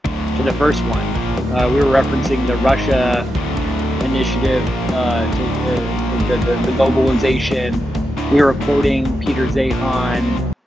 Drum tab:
CC |----------------|----------------|----------------|----------------|
RD |x-x-x-x-x-x-x-x-|x-x-x-x-x-x-x-x-|x-x-x-x-x-x-x-x-|x-x-x-x-x-x-x-x-|
HH |----------------|----------------|----------------|----------------|
SD |----o-------o---|----o-------oo--|----o-------o---|---oo-------oo--|
BD |o-------o-o---o-|o-------o-o---o-|o-------o-o-----|o-------o-o-----|

CC |x---------------|----------------|
RD |----------------|----------------|
HH |--x-x-x-x-x-x-x-|x-x-x-x-x-x-x-x-|
SD |----o-------o---|----oo------o---|
BD |o-o---o-o-------|o-o---o-o-------|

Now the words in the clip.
to the first one. Uh, we were referencing the Russia initiative uh, to uh, the, the, the mobilization we were quoting Peter Zeihan,